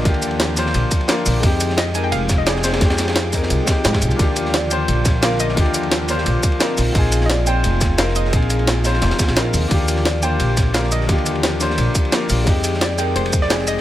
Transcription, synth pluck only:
X:1
M:4/4
L:1/16
Q:1/4=174
K:Eb
V:1 name="Synth pluck"
e6 z8 z2 | z4 e2 a g f3 e d2 c2- | c12 z4 | z4 d2 g6 f2 e2- |
e6 z8 z2 | z3 z/2 e/2 d2 g6 f2 e2- | e6 z8 z2 | z4 d2 g6 f2 e2- |
e6 z8 z2 | z4 d2 g2 c3 d3 e2 |]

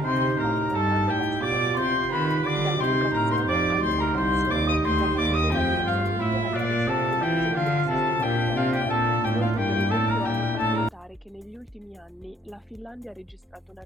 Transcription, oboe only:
X:1
M:4/4
L:1/16
Q:1/4=88
K:Cdor
V:1 name="Oboe"
c2 B2 A2 G2 d2 c2 =B2 d2 | c2 B c d2 c B c2 d e c2 d e | [K:F] G2 F2 E2 D2 A2 G2 F2 A2 | G2 F G A2 G F G2 A B G2 A B |]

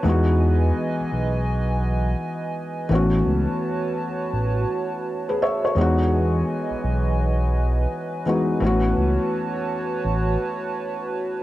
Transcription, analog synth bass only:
X:1
M:4/4
L:1/16
Q:"Swing 16ths" 1/4=84
K:E
V:1 name="Analog synth bass" clef=bass
E,,4 z B,,, B,,,6 z4 | A,,,2 C,, z4 z A,,,2 z6 | E,,4 z B,,, B,,,6 z4 | A,,,2 C,, z4 z A,,,2 z6 |]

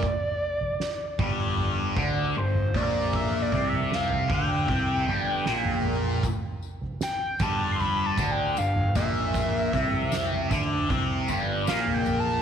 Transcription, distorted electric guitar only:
X:1
M:4/4
L:1/8
Q:1/4=77
K:C
V:1 name="Distorted electric guitar" clef=bass
z3 [G,,G,]2 [D,D] G,, [_B,,_B,]- | [_B,,_B,] [C,C]2 [D,D] [C,C] [G,,G,] [B,,B,]2 | z3 [G,,G,]2 [D,D] G,, [_B,,_B,]- | [_B,,_B,] [C,C]2 [D,D] [C,C] [G,,G,] [B,,B,]2 |]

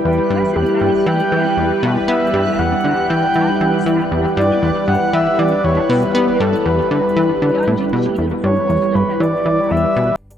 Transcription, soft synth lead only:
X:1
M:4/4
L:1/8
Q:1/4=118
K:Em
V:1 name="Soft synth lead"
B2 G2 g3 z | e2 f2 g3 z | z d2 f e d ^c B- | B A B4- B z |
z ^c2 B d2 e2 |]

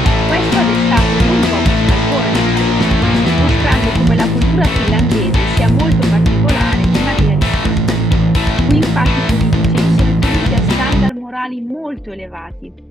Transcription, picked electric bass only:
X:1
M:4/4
L:1/8
Q:1/4=130
K:Am
V:1 name="Picked electric bass" clef=bass
A,,,2 _B,,,2 A,,, B,,, E,, A,,, | A,,,2 _B,,,2 A,,, B,,, E,, A,,, | A,,, A,,, A,,, A,,, A,,, E,, A,,, A,,, | A,,, A,,, A,,, A,,, _B,,, B,,, G,,, G,,, |
A,,, A,,, A,,, A,,, A,,, E,, A,,, A,,, | A,,, A,,, A,,, A,,, A,,, B,,, C,, C,, |]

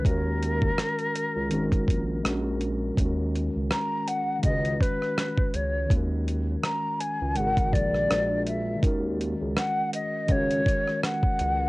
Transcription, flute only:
X:1
M:4/4
L:1/8
Q:"Swing 16ths" 1/4=82
K:Dbmix
V:1 name="Flute"
B6 z2 | z2 b g e c2 d | z2 b a g =d2 _f | z2 g e d2 g2 |]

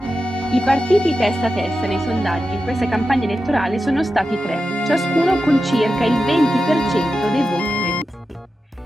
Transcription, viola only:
X:1
M:4/4
L:1/16
Q:1/4=58
K:F#
V:1 name="Viola" clef=bass
A,4 A,2 D2 C2 B,2 A,2 G,2 | [K:Db] D, F, A, F, D, F, A, F, D, F, A, F, D, F, A, F, |]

